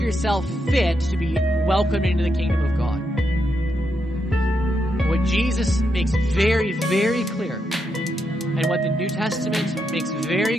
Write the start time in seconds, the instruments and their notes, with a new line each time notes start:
Already playing: 808-style bass C#2, ambient pad C#3 E3 G#3 B3 E4, clean electric guitar C#5
0.45 808-style bass C#3
0.67 808-style bass C#2, clean electric guitar B4
1.36 808-style bass C#2, ambient pad C#4, clean electric guitar D#5
2.05 808-style bass C#2
2.50 808-style bass C#2, clean electric guitar C#5
3.17 808-style bass B1, ambient pad D#3 F#3 A3 B3 F#4, clean electric guitar B4
4.32 808-style bass B1, clean electric guitar A4
5.00 808-style bass B1, ambient pad G#4, clean electric guitar C#5
5.68 808-style bass B1
6.13 808-style bass B1, clean electric guitar B4
6.36 808-style bass D#2, clean electric guitar A4
6.59 clean electric guitar B4
6.81 ambient pad C#3 E3 G#3 B3 E4, clean electric guitar C#5, closed hi-hat, crash
7.27 closed hi-hat
7.73 clap, closed hi-hat
7.94 clean electric guitar B4, closed hi-hat
8.07 closed hi-hat
8.18 closed hi-hat
8.41 closed hi-hat
8.63 ambient pad D#4, clean electric guitar D#5, closed hi-hat
9.09 closed hi-hat
9.32 cross-stick, open hi-hat
9.55 clap, closed hi-hat
9.77 clean electric guitar C#5, closed hi-hat
9.88 closed hi-hat
10.00 closed hi-hat
10.23 closed hi-hat
10.45 ambient pad D#3 F#3 A3 F#4, clean electric guitar B4, closed hi-hat